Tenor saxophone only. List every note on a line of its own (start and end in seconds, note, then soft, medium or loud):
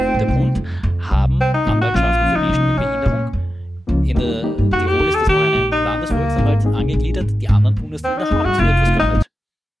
0.00 0.70 C4 loud
1.41 1.53 C4 medium
1.54 1.79 D#4 medium
1.81 1.96 F#4 medium
1.95 2.38 F4 loud
2.36 2.79 D#4 medium
2.77 3.33 C#4 medium
4.73 4.89 F#4 medium
4.87 5.16 G4 medium
5.15 5.28 A4 loud
5.29 5.67 G4 loud
5.72 6.13 D#4 medium
6.12 6.66 A#3 medium
8.04 8.20 C4 medium
8.18 8.46 D#4 medium
8.45 8.61 F#4 loud
8.59 8.99 F4 loud
8.99 9.22 D#4 medium